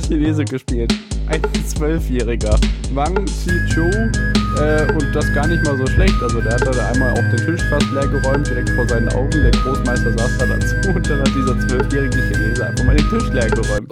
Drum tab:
HH |x-----------------------x-----------x-----------x-----------x-----------x-----------x-----------|x-----------------------x-----------x--x--x--x--x-----------x-----------x-----------o-----------|x-----------x-----------x-----------x-----------x-----------x-----------x-----------x-----------|x-----------x-----------x-----------x-----------x-----------x-----------x---x---x---o-----------|
SD |------------------------------------------------o-----------------------r-----r-----o-----------|------------------------------------------------o-----------------------------r-----------------|------------------------------------------------o-----------------------------r-----------------|------------------------------------------------o-----------------------------r-----------------|
BD |------------------------------------------------------------------------------------------------|------------------------------------------o-----------------------------------------------------|------------------------------------------------------------------------------------------------|------------------------------------------o-----------------------------------------------------|

HH |x-----------x-----------x-----------x-----------x-----------x-----------x-----------x-----------|x-----------x-----------x-----------x-----------x-----------x-----x-----x-----------o-----------|x-----------x-----------x-----------x-----------x-----------x-----------x-----------x-----------|x-----------x-----------x-----------x-----------x-----------x-----------x---x---x---o-----------|
SD |------------------------------------------------o-----------------------------r-----------------|------------------------------------------------o-----------------------------------------------|------------------------------------------------o-----------------------------r-----------------|------------------------------------------------o-----------------------------r-----------------|
BD |------------------------------------------------------------------------------------------------|------------------------------------------o-----------------------------------------------------|------------------------------------------------------------------------------------------------|------------------------------------------o-----------------------------------------------------|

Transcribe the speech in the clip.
Chinese gespielt ein Zwölfjähriger. Wang Chi-Chou äh, und das gar nicht mal so schlecht. Also der hat da einmal auch den Tisch fast leer geräumt, direkt vor seinen Augen. Der Großmeister saß da dazu und dann hat dieser zwölfjährige Chinese einfach mal den Tisch leer geräumt.